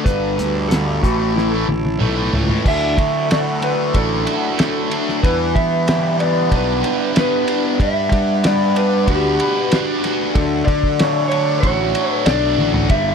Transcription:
Already playing: harmonium A4 D5 A5
0.04 fingered electric bass G1, distorted electric guitar G2 D3 G3, harmonium G4, electric slide guitar B4, kick, closed hi-hat
0.37 fingered electric bass D2, distorted electric guitar G2 D3 G3, closed hi-hat
0.68 distorted electric guitar G2 D3 G3, electric slide guitar A4, closed hi-hat
0.72 snare
0.85 distorted electric guitar D3 G3
1.01 fingered electric bass A1, distorted electric guitar A2 E3 A3, harmonium E4 A4 C#5, electric slide guitar F#4, kick, closed hi-hat
1.18 distorted electric guitar E3 A3
1.36 electric slide guitar E4, snare
1.51 distorted electric guitar E3 A3
1.67 fingered electric bass A1, muted distorted electric guitar stroke, high tom
1.85 high tom
1.99 fingered electric bass B1, distorted electric guitar A2 E3 A3, mid tom
2.16 distorted electric guitar E3 A3
2.32 fingered electric bass C#2, distorted electric guitar A2 E3 A3, floor tom
2.48 distorted electric guitar E3 A3, floor tom
2.64 fingered electric bass D2, distorted electric guitar D3, harmonium F#3 A3 D4 E4 A4, electric slide guitar E5, kick, crash
2.97 fingered electric bass D3, distorted electric guitar A3, kick, ride
3.29 distorted electric guitar F#4, electric slide guitar D5, snare, ride
3.61 distorted electric guitar A3, electric slide guitar B4, ride
3.93 fingered electric bass A1, distorted electric guitar D4, electric slide guitar A4, kick, ride
4.26 distorted electric guitar F#4, ride
4.57 distorted electric guitar A3, snare, ride
4.90 distorted electric guitar D4, ride
5.09 snare
5.22 fingered electric bass E2, distorted electric guitar E3, harmonium G3 B3 E4 B4, electric slide guitar B4, kick, ride
5.54 fingered electric bass E3, distorted electric guitar B3, electric slide guitar E5, kick, ride
5.87 distorted electric guitar G4, snare, ride
6.19 distorted electric guitar B3, electric slide guitar D5, ride
6.49 fingered electric bass B1, distorted electric guitar D4, kick, ride
6.55 electric slide guitar B4
6.82 distorted electric guitar G4, ride
7.14 distorted electric guitar B3, snare, ride
7.19 electric slide guitar B4
7.46 distorted electric guitar D4, ride
7.78 fingered electric bass G2, distorted electric guitar G3, harmonium F#5, kick, ride
7.83 electric slide guitar E5
8.11 fingered electric bass G3, distorted electric guitar D4, kick, ride
8.43 distorted electric guitar B4, electric slide guitar D5, snare, ride
8.74 distorted electric guitar D4, electric slide guitar B4, ride
9.07 fingered electric bass D2, distorted electric guitar F#4, electric slide guitar G4, kick, ride
9.40 distorted electric guitar B4, ride
9.71 distorted electric guitar D4, electric slide guitar F#4, snare, ride
10.02 distorted electric guitar F#4, snare, ride
10.34 fingered electric bass D2, distorted electric guitar D3, harmonium F#3 A3 D4 A4, electric slide guitar A4, kick, ride
10.65 fingered electric bass D3, distorted electric guitar D4, electric slide guitar D5, kick, ride
10.83 kick
10.99 distorted electric guitar C#5, snare, ride
11.28 electric slide guitar C#5, ride
11.32 distorted electric guitar D4
11.61 fingered electric bass A1, distorted electric guitar F#4, electric slide guitar C#5, kick, ride
11.95 distorted electric guitar C#5, ride
12.12 electric slide guitar B4
12.25 fingered electric bass B1, distorted electric guitar D4, electric slide guitar D5, snare, ride
12.58 fingered electric bass A1, distorted electric guitar F#4, high tom
12.74 floor tom
12.90 fingered electric bass G1, distorted electric guitar G2 D3 G3, electric slide guitar E5, kick, ride

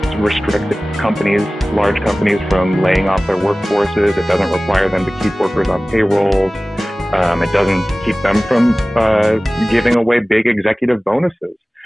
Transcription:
Already playing: clean electric guitar F#3
0.03 fingered electric bass D#2, overdriven electric guitar D#3 F#3 A#3 D#4, clean electric guitar D#3 C#4 A#4, kick, closed hi-hat
0.07 clean electric guitar D#4 F#4
0.26 clean electric guitar C#4 G#4, snare, closed hi-hat
0.37 fingered electric bass C#2
0.49 clean electric guitar F#3 D#4 A#4, snare, closed hi-hat
0.60 fingered electric bass G#2
0.71 overdriven electric guitar D#3 F#3 A#3 D#4, clean electric guitar F#4 B4, closed hi-hat
0.82 fingered electric bass D#2
0.93 clean electric guitar C#4 D#5, closed hi-hat
1.15 fingered electric bass D#3, clean electric guitar D#3 C#4 C#5, closed hi-hat
1.27 clean electric guitar D#4
1.38 overdriven electric guitar D#3 F#3 A#3 D#4, fingered electric bass D#3, clean electric guitar F#4 G#4, closed hi-hat
1.60 fingered electric bass D#2, overdriven electric guitar D#3 F#3 A#3 D#4, clean electric guitar D#3 C#4 D#4 F#4 A#4, kick, closed hi-hat
1.83 clean electric guitar C#4 B4, closed hi-hat
1.94 fingered electric bass C#2
2.05 clean electric guitar F#3 D#4 A#4, snare, closed hi-hat
2.17 fingered electric bass G#2
2.28 overdriven electric guitar D#3 F#3 A#3 D#4, clean electric guitar F#4 C#5, closed hi-hat
2.40 fingered electric bass D#2
2.50 clean electric guitar C#4 A#4, kick, high tom
2.72 clean electric guitar D#3 D#4 G#4, fingered electric bass D#3, mid tom
2.85 mid tom
2.94 fingered electric bass D#2, overdriven electric guitar D#3 F#3 A#3 D#4, clean electric guitar F#4 A#4, kick
3.07 floor tom
3.17 clean electric guitar E2 E5, fingered electric bass E2, kick, crash
3.21 trumpet E4
3.40 fingered electric bass G#2, clean electric guitar C#4 B4, closed hi-hat
3.60 clean electric guitar C#4 C#5, snare, closed hi-hat
3.65 trumpet G#4
3.71 clean electric guitar E4
3.83 fingered electric bass E2, clean electric guitar E3 C#4 G#4, closed hi-hat
4.06 clean electric guitar E4 B4, trumpet G#4, closed hi-hat
4.18 fingered electric bass E2
4.29 clean electric guitar E4 G#4, closed hi-hat
4.52 clean electric guitar B2 E4 C#5, closed hi-hat
4.73 fingered electric bass G#1, clean electric guitar G#2 B4, trumpet F#4, kick, closed hi-hat
4.86 fingered electric bass G#1
4.97 fingered electric bass G#1, clean electric guitar B3 D#5, closed hi-hat
5.08 fingered electric bass F#1
5.18 clean electric guitar D#4 G#4, snare, closed hi-hat
5.43 clean electric guitar G#3 B3 B4, snare, closed hi-hat
5.53 fingered electric bass D#2
5.64 clean electric guitar D#4 B4, kick, closed hi-hat
5.87 fingered electric bass F#1, clean electric guitar D#4 D#5, closed hi-hat
5.99 fingered electric bass G#2
6.08 clean electric guitar D#3 D#4 A#4, closed hi-hat
6.12 snare
6.30 fingered electric bass G#1, clean electric guitar G#2 E5, trumpet E4, kick, closed hi-hat
6.53 fingered electric bass G#1, clean electric guitar C#4 B4, closed hi-hat
6.77 clean electric guitar E4 C#5, trumpet G#4, snare, closed hi-hat
6.97 fingered electric bass G#1, clean electric guitar E3 C#4 G#4, closed hi-hat
7.22 clean electric guitar E4 B4, trumpet B4, closed hi-hat
7.34 fingered electric bass G#1
7.45 clean electric guitar G#4, closed hi-hat
7.67 clean electric guitar G#2 C#4 C#5, closed hi-hat
7.78 clean electric guitar E4
7.88 fingered electric bass F#1, clean electric guitar F#2 A#4, trumpet C#5, kick, closed hi-hat
8.01 fingered electric bass F#1
8.11 fingered electric bass F#1, clean electric guitar A#3 C#5, closed hi-hat
8.24 fingered electric bass E1
8.34 clean electric guitar E4 F#4, snare, closed hi-hat
8.56 clean electric guitar F#3 A#3 A#4, closed hi-hat
8.68 fingered electric bass C#2
8.78 clean electric guitar E4 A#4, kick, closed hi-hat
9.00 fingered electric bass E1, clean electric guitar A#4 C#5, closed hi-hat
9.12 fingered electric bass F#2
9.23 clean electric guitar C#3 C#4 A#4, closed hi-hat
9.34 clean electric guitar E4
9.45 fingered electric bass E1, clean electric guitar E2 E5, trumpet G#4, kick, closed hi-hat
9.68 fingered electric bass G#1, clean electric guitar C#4 B4, closed hi-hat
9.90 clean electric guitar E4, trumpet B4, closed hi-hat

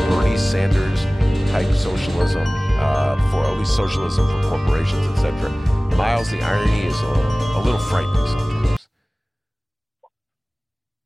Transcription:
Already playing: picked electric bass F1, upright piano G2 D3 A#3 D4 G4 A4 A#4 C5, string section D3 G3 A#3 G4 A#4
0.09 snare
0.22 picked electric bass G1, string section D3 G3 A#3 G4 A#4, upright piano G3 A#3 D4, kick, closed hi-hat
0.34 overdriven electric guitar F4
0.46 closed hi-hat
0.59 picked electric bass G1, overdriven electric guitar G4
0.71 overdriven electric guitar F4, kick, snare, closed hi-hat
0.95 overdriven electric guitar D4, closed hi-hat, floor tom
1.20 picked electric bass G1, upright piano G3 A#3 D4, overdriven electric guitar C4, kick, snare
1.33 snare
1.46 overdriven electric guitar D4, snare
1.58 snare
1.70 kick, snare
1.83 snare
1.95 picked electric bass F1, overdriven electric guitar C4, snare
2.07 snare
2.19 picked electric bass G1, upright piano G2 D3 A#3 D4 G4 A#4, string section D3 G3 A#3 G4 A#4, glockenspiel G6, kick
2.32 overdriven electric guitar F4
2.44 upright piano A#3 D4 G4 A#4, glockenspiel C6
2.57 picked electric bass G1, overdriven electric guitar G4
2.69 upright piano A#3 D4 G4 A#4, overdriven electric guitar F4, kick
2.94 upright piano A#3 D4 G4 A#4, overdriven electric guitar D4, glockenspiel D6
3.18 picked electric bass G1, upright piano A#3 D4 G4 A#4, overdriven electric guitar C4, kick
3.32 glockenspiel C6
3.43 upright piano A#3 D4 G4 A#4, overdriven electric guitar D4, glockenspiel D6
3.68 upright piano A#3 D4 G4 C5, glockenspiel D6, kick
3.82 glockenspiel D#6
3.93 picked electric bass F#1, upright piano A#3 D4 G4 A#4, overdriven electric guitar C4, glockenspiel D6
4.18 picked electric bass G1, upright piano G2 D3 A#3 D4 G4 A#4, glockenspiel D6, kick, closed hi-hat
4.30 overdriven electric guitar F4
4.42 upright piano A#3 D4 G4 A#4, closed hi-hat
4.55 picked electric bass G1, overdriven electric guitar G4
4.67 upright piano A#3 D4 G4 A#4, overdriven electric guitar F4, kick, closed hi-hat
4.92 upright piano A#3 D4 G4 A4, overdriven electric guitar D4, closed hi-hat
5.05 closed hi-hat
5.16 upright piano A#3 D4 G4 A#4, overdriven electric guitar C4, kick, closed hi-hat
5.41 picked electric bass D2, upright piano A#3 D4 G4 A#4, overdriven electric guitar D4, closed hi-hat
5.66 picked electric bass G1, upright piano A#3 D4 G4 A#4 C6, kick, closed hi-hat
5.90 picked electric bass A1, upright piano A2 A3 C4 D#4 A4 C5, string section C3 D#3 A3 D#4 A4, overdriven electric guitar C4, kick, closed hi-hat
6.16 glockenspiel A6, closed hi-hat
6.29 overdriven electric guitar F4
6.40 upright piano C4 D#4 A4 D5, glockenspiel C6, closed hi-hat
6.53 picked electric bass A1, overdriven electric guitar G4
6.65 upright piano C4 D#4 A4 C5, overdriven electric guitar F4, kick, snare, closed hi-hat
6.90 upright piano C4 D#4 A4 D5, overdriven electric guitar D#4, glockenspiel D6, closed hi-hat
7.03 closed hi-hat
7.15 picked electric bass A1, overdriven electric guitar C4, upright piano C4 D#4 A4 C5, kick, closed hi-hat
7.30 glockenspiel C6
7.39 upright piano C4 D#4 A4 C5, overdriven electric guitar D4, glockenspiel D6, closed hi-hat
7.53 closed hi-hat
7.64 upright piano C4 D#4 A4 C5, glockenspiel D#6, kick, snare, closed hi-hat
7.79 glockenspiel C6
7.89 picked electric bass G1, overdriven electric guitar C4, upright piano C4 D#4 A4 C5, glockenspiel D#6, closed hi-hat
8.14 picked electric bass A1, string section A2 D3 F#3 D4 F#4, upright piano A2 A3 D4 F#4 A4 D5, glockenspiel D6, kick, closed hi-hat
8.27 overdriven electric guitar F4
8.38 upright piano D4 F#4 A4 D5, closed hi-hat
8.51 picked electric bass A1, overdriven electric guitar F#4
8.63 upright piano D4 F#4 A4 C5, overdriven electric guitar F4, kick, snare, closed hi-hat

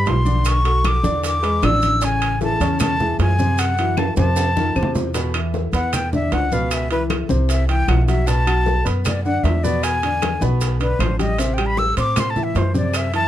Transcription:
Already playing: upright piano G3 G4 B4, flute B5
0.06 upright bass B1, flute C6, high bongo, low bongo, high timbale, low timbale, maracas
0.25 upright piano D3 D4 D5, high bongo, high conga, maracas
0.45 flute C#6, high bongo, high conga, high timbale, claves, maracas
0.64 upright piano F#3 F#4 A4, high bongo, high conga, high timbale, maracas
0.85 flute D6, high bongo, high conga, high timbale, low timbale, claves, maracas
1.03 upright bass E2, upright piano D3 D4 D5, high bongo, high conga, maracas
1.24 flute D6, high bongo, high conga, high timbale, maracas
1.43 upright piano G#3 G#4 B4, high conga, high timbale, maracas
1.62 upright bass A1, upright piano D3 D4 D5, flute E6, high bongo, low bongo, high conga, high timbale, low timbale, claves, maracas
1.82 high bongo, high conga, high timbale, maracas
2.01 upright piano C#3 C#4 C#5, flute G#5, high bongo, high conga, high timbale, maracas
2.22 high bongo, high conga, high timbale, claves, maracas
2.41 upright piano E3 E4 G#4, flute A5, high bongo, high conga, low timbale, maracas
2.60 upright bass E2, upright piano C#3 C#4 C#5, high bongo, high timbale, maracas
2.80 flute A5, high bongo, high conga, low conga, high timbale, claves, maracas
3.00 upright piano E3 E4 G#4, high conga, low conga, maracas
3.19 upright bass F#2, flute G#5, high bongo, low bongo, high timbale, low timbale, maracas
3.39 upright piano C3 C4 C5, high bongo, high conga, maracas
3.58 flute F#5, high bongo, high timbale, claves, maracas
3.78 upright piano E3 E4 F#4, high bongo, high conga, high timbale, maracas
3.97 flute A5, high bongo, high conga, high timbale, claves, maracas
4.16 upright bass F2, upright piano C3 C4 C5, flute A5, high bongo, high conga, high timbale, maracas
4.36 high bongo, high timbale, maracas
4.56 upright piano D#3 D#4 F4, high bongo, high conga, maracas
4.75 upright bass E2, upright piano C3 C4 C5, claves, maracas
4.83 low conga
4.95 low bongo, low conga, low timbale, maracas
5.14 upright piano B2 B3 B4, high bongo, high conga, high timbale, maracas
5.34 upright piano E3 E4 E5, high bongo, high conga, high timbale, claves, maracas
5.54 high bongo, high conga, low timbale, maracas
5.73 upright bass E2, upright piano B3 B4 B5, flute F#5, high bongo, high conga, high timbale, maracas
5.93 flute G5, high bongo, high conga, low conga, high timbale, claves, maracas
6.13 upright piano D3 D4 D5, flute E5, high conga, low conga, maracas
6.32 upright bass C#2, flute F#5, high bongo, low bongo, high timbale, low timbale, maracas
6.52 upright piano B2 B3 B4, flute F5, high bongo, high conga, maracas
6.71 flute E5, high bongo, high conga, high timbale, claves, maracas
6.91 upright piano E3 E4 E5, flute B4, high bongo, high conga, high timbale, maracas
7.10 high bongo, high conga, high timbale, low timbale, claves, maracas
7.29 upright bass C2, upright piano C3 C4 C5, high bongo, high conga, maracas
7.49 flute E5, high bongo, high timbale, maracas
7.68 upright piano E3 E4 E5, flute G5, high conga, high timbale, maracas
7.88 upright bass B1, flute F#5, high bongo, low bongo, high conga, high timbale, low timbale, claves, maracas
8.08 upright piano F#3 F#4 F#5, flute E5, high bongo, high conga, high timbale, maracas
8.27 upright piano B2 B3 B4, flute A5, high bongo, high timbale, maracas
8.46 upright piano F#3 F#4 F#5, high bongo, high conga, high timbale, claves, maracas
8.66 high bongo, high conga, low timbale, maracas
8.85 upright bass F#2, upright piano B3 B4 B5, high bongo, high timbale, maracas
9.05 flute D5, high bongo, high conga, low conga, high timbale, claves, maracas
9.24 upright piano D3 D4 D5, flute F#5, high conga, maracas
9.43 upright bass E2, flute E5, high bongo, low bongo, high conga, high timbale, low timbale, maracas
9.63 upright piano B2 B3 B4, flute D5, high bongo, high conga, maracas
9.83 flute G#5, high bongo, high conga, high timbale, claves, maracas
10.03 upright piano D3 D4 D5, high bongo, high conga, high timbale, maracas
10.22 high bongo, high conga, high timbale, low timbale, claves, maracas
10.41 upright bass B1, upright piano B2 B3 B4, high bongo, high conga, maracas
10.61 high bongo, high conga, high timbale, maracas
10.80 upright piano D3 D4 D5, flute B4, high conga, high timbale, maracas
10.99 upright bass A1, flute C5, high bongo, low bongo, high conga, high timbale, low timbale, claves, maracas
11.19 upright piano G3 G4 G5, flute D#5, high bongo, high conga, high timbale, maracas
11.38 upright piano C3 C4 C5, flute E5, high bongo, high timbale, maracas
11.54 flute G5
11.58 upright piano G3 G4 G5, high bongo, high conga, high timbale, claves, maracas
11.66 flute B5
11.77 flute E6, high bongo, high conga, low timbale, maracas
11.97 upright bass A2, upright piano C4 C5 C6, flute D6, high bongo, high conga, high timbale, maracas
12.16 flute C6, high bongo, high conga, low conga, high timbale, claves, maracas
12.30 flute A5
12.36 upright piano E3 E4 E5, high conga, low conga, maracas
12.44 flute E5
12.55 upright bass F#2, flute C5, high bongo, low bongo, high timbale, low timbale, maracas
12.74 upright piano C3 C4 C5, flute D5, high bongo, high conga, maracas
12.94 flute E5, high bongo, high conga, high timbale, claves, maracas
13.13 upright piano E3 E4 E5, flute A5, high bongo, high conga, high timbale, maracas

